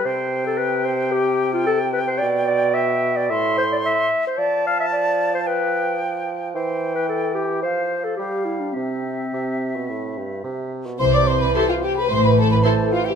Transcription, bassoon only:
X:1
M:4/4
L:1/16
Q:1/4=110
K:C
V:1 name="Bassoon" clef=bass
C,16 | B,,8 A,,6 z2 | F,16 | E,8 F,4 G,4 |
C,4 C,3 B,, A,,2 G,,2 C,3 B,, | E,8 E,4 E,4 |]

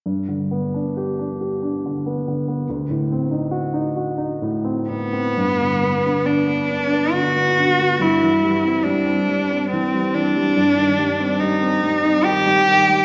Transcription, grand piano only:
X:1
M:3/4
L:1/16
Q:1/4=70
K:G
V:1 name="Grand piano" clef=bass
G,, D, B, D G D G D D, B, D, B, | D,, A,, C _E F E F E A,, C A,, C | G,, D, B, D, D B, D B, D, B, D, B, | G,, E, G, C G, C G, C E, G, E, G, |
G,, _E, G, C G, C G, C E, G, E, G, |]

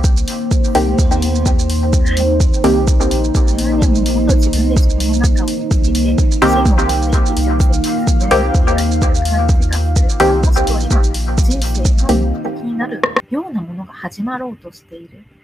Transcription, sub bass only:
X:1
M:4/4
L:1/8
Q:"Swing 16ths" 1/4=127
K:Cm
V:1 name="Sub bass" clef=bass
C,, z2 C,, E,,4- | E,,2 z C,,2 B,,, B,,,2- | B,,,3 C,,3 z2 | C,,2 z C,,3 z C,,- |
C,, z2 C,, E,,4- | E,,2 z C,,2 B,,, B,,,2- | B,,,3 C,, z4 |]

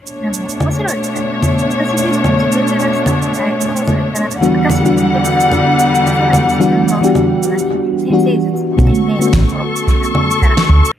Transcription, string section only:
X:1
M:4/4
L:1/8
Q:"Swing 16ths" 1/4=110
K:Bm
V:1 name="String section"
[B,,A,Dc]8- | [B,,A,Dc]8 | [E,,D,G,f]8- | [E,,D,G,f]4 z4 |
[Ac']8 |]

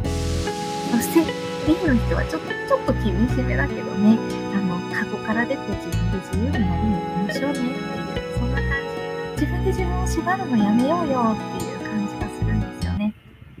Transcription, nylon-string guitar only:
X:1
M:4/4
L:1/16
Q:1/4=74
K:Elyd
V:1 name="Nylon-string guitar"
[E,F]2 G,2 C4 F2 C2 F2 B,,2 | [B,,F]2 =A,2 C D A,2 F2 D2 E F C D | [E,F]2 G,2 B, C G,2 F2 C2 F2 B,,2 | [B,,F]2 =A,2 C D A,2 E F D2 F2 C D |]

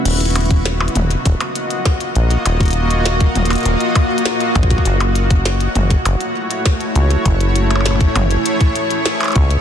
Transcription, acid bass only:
X:1
M:4/4
L:1/8
Q:1/4=100
K:Gb
V:1 name="Acid bass" clef=bass
E,,,3 E,,, E,,, z2 B,,, | E,,,3 E,,, E,,, z2 B,,, | G,,,3 G,,, G,,, z2 D,, | G,,,3 G,,, z3 D,, |]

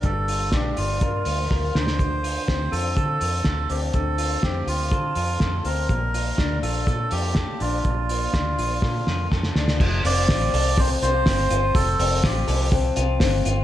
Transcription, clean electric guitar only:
X:1
M:4/4
L:1/8
Q:1/4=123
K:F
V:1 name="Clean electric guitar"
[G,DF] F D F B F B D, | D, F C F A F A C | D, F C F A F A C | B,, F D F A F A D |
B,, F D F A F A D | F, C F A C F C F | F, C F A C F C F |]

